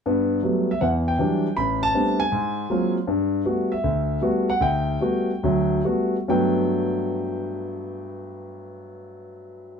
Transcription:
X:1
M:4/4
L:1/8
Q:"Swing" 1/4=152
K:G
V:1 name="Grand piano"
z3 e f g3 | b a2 _a4 z | z3 e3 z f | g6 z2 |
[G,,F,A,B,g]8- | [G,,F,A,B,g]8 |]
V:2 name="Grand piano"
[G,,B,]2 [F,G,A,B,] z [E,,E,]2 [E,F,G,D] z | A,,,2 [G,A,B,CD] z _A,,2 [_G,_A,_B,C=F] z | G,,2 [G,A,B,F] z D,,2 [G,A,B,F] z | D,,2 [G,A,B,F] z [D,,F,]2 [G,A,B,F] z |
z8 | z8 |]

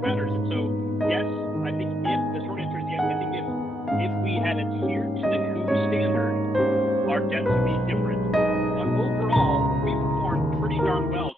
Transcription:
X:1
M:4/4
L:1/8
Q:1/4=66
K:G#m
V:1 name="Grand piano"
B2 d2 g2 f2 | ^e3 d c2 ^B2 | B2 d2 a3 A |]
V:2 name="Grand piano"
G,, B, [DG] D, B, D, [DG] B, | G,, _B, [C=G] =G, ^G,, B, [C=G] G, | B,,, G, [DG] B,, C,, [EG] D,, [E=G] |]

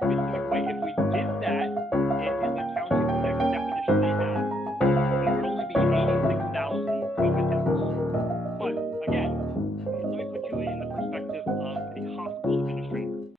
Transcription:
X:1
M:4/4
L:1/16
Q:"Swing" 1/4=126
K:Db
V:1 name="Upright piano"
(3d2 f2 d2 (3f2 g2 f2 (3d2 f2 d2 (3f2 g2 f2 | [K:Ab] (3d2 f2 d2 (3f2 g2 f2 (3d2 g2 d2 (3g2 a2 g2 | (3c2 a2 c2 (3a2 b2 a2 (3c2 f2 c2 (3f2 g2 f2 | (3d2 _f2 d2 (3f2 g2 f2 (3d2 f2 d2 (3f2 g2 f2 |
(3B2 e2 B2 (3e2 f2 e2 (3B2 e2 B2 (3e2 f2 e2 | z2 c d e d c d e f e g f d e2 | [ce_g]2 f4 e2 [FAd]6 z2 |]
V:2 name="Upright piano" clef=bass
[D,,D,]4 [A,D]4 [A,,,A,,]4 [A,D]4 | [K:Ab] [D,,D,]4 [B,D]4 [E,,,E,,]4 [B,D]4 | [A,,,A,,]4 [A,C]4 [D,,D,]4 [A,C]4 | [D,,,D,,]4 A,,,4 [A,D]4 [D,,,D,,]4 |
[E,,,E,,]4 B,,,4 [G,B,E]4 [E,,,E,,]4 | [A,,,A,,]4 [A,CE]4 [E,,,E,,]4 [A,CE]4 | [A,,,A,,]4 [A,CE]4 [D,,D,]4 [A,CF]4 |]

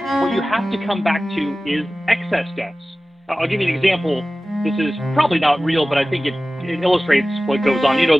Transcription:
X:1
M:3/4
L:1/8
Q:1/4=113
K:Fm
V:1 name="Cello" clef=bass
D B, G, A, G,2 | F,4- F, z | C,2 F,2 A,2 | C, F, =E, D, C,2 |
F,2 A,2 C2 |]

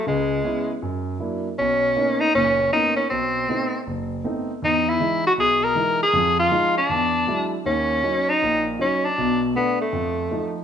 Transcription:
X:1
M:4/4
L:1/8
Q:"Swing" 1/4=158
K:Blyd
V:1 name="Tenor saxophone"
G,4 z4 | C3 D C2 D C | =C4 z4 | D =E2 F G A2 G- |
G =F2 =D4 z | C3 D2 z C =D- | =D z B, =A,4 z |]
V:2 name="Grand piano"
[C,,C,]2 [B,C=E] z F,,2 [F,A,=DE] z | B,,,2 [A,B,CD] z [F,,,A,,]2 [A,B,CD] z | B,,,2 [=A,B,=CD] z F,,,2 [A,B,CD] z | =E,,2 [=E,G,D] z B,,,2 [E,G,D] z |
[=F,,=F,]2 [F,_A,_E] z =E,,2 [^F,G,=D=E] z | [D,,D,]2 [F,CD] z [A,,,A,,]2 [F,CD] z | [B,,,B,,]2 [=A,B,=D] z =F,,2 [=F,A,_E] z |]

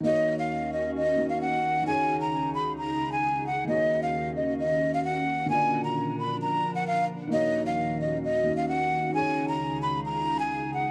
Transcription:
X:1
M:4/4
L:1/16
Q:1/4=132
K:Ebm
V:1 name="Flute"
e3 f3 e2 e3 f g4 | a3 b3 c'2 b3 a3 g2 | e3 f3 e2 e3 f g4 | a3 b3 c'2 b3 g f2 z2 |
e3 f3 e2 e3 f g4 | a3 b3 c'2 b3 a3 g2 |]
V:2 name="Felt piano"
[E,B,Gd]8- [E,B,Gd]2 [E,B,Ge]6 | [E,DAd]16 | [E,B,Gd]16 | [=D,B,F=d]16 |
[E,B,Gd]8- [E,B,Gd]2 [E,B,Ge]6 | [E,DAd]16 |]
V:3 name="Ambient pad"
[E,,E,DG]16 | [D,,D,EA]16 | [E,,E,DG]16 | [B,,F,=DB]16 |
[E,,E,DG]16 | [D,,D,EA]16 |]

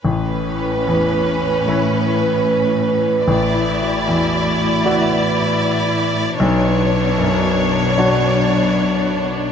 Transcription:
X:1
M:4/4
L:1/8
Q:1/4=75
K:Amix
V:1 name="Violin section"
[CB]8 | [Ed]8 | [Dc]8 |]
V:2 name="Harp"
(3A,, E B (3c B E (3E, E B (3c B E | (3A,, E F (3e F E (3E, E F (3f F E | (3B,, D F (3c F D (3F, D F (3c F D |]
V:3 name="Grand piano"
A,,,2 E,,2 [EBc]4 | A,,,2 E,,2 [EFd]4 | B,,,2 F,,2 [DFc]4 |]
V:4 name="Cello section" clef=bass
A,,8- | A,,8 | B,,8 |]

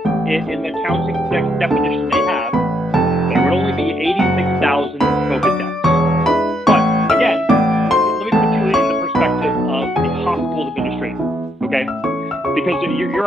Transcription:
X:1
M:4/4
L:1/8
Q:"Swing" 1/4=145
K:D
V:1 name="Upright piano"
[Gg]3 [Aa] [Gg] [Gg]2 z | [Aa]2 [cc']2 [Bb]2 [Aa]2 | [Ff]3 [Gg] [Ff] [Ff]2 z | [K:A] [Bb]2 [dd']2 [cc']2 [Bb]2 |
[cc']2 [ee']2 [dd']2 [=c=c']2 | [Aa]2 [cc']2 [Bb] [Aa]2 [Ff] | [Gg]6- [Gg] z | z [ee'] [cc'] [ee'] [cc'] [cgc']2 [Bb] |]
V:2 name="Upright piano" clef=bass
[A,,,A,,]2 [A,CE]2 [E,,,E,,]2 [C,,,C,,]2 | [D,,D,]2 [A,DF]2 [A,,,A,,]2 [=F,,,=F,,]2 | [F,,,F,,]2 [A,DF]2 [F,,,F,,]2 [A,DF]2 | [K:A] [D,,D,]2 [F,DF]2 [E,,,E,,]2 [G,DE]2 |
[A,,,A,,]2 [A,CE]2 [A,,,A,,]2 [A,_EF]2 | [A,,,A,,]2 [A,CE]2 [B,,,B,,]2 [F,B,^D]2 | [E,,,E,,]2 [E,B,E]2 [B,,,B,,]2 [E,B,E]2 | [A,,C]2 [E,A,C]2 [C,^E]2 [^E,B,C]2 |]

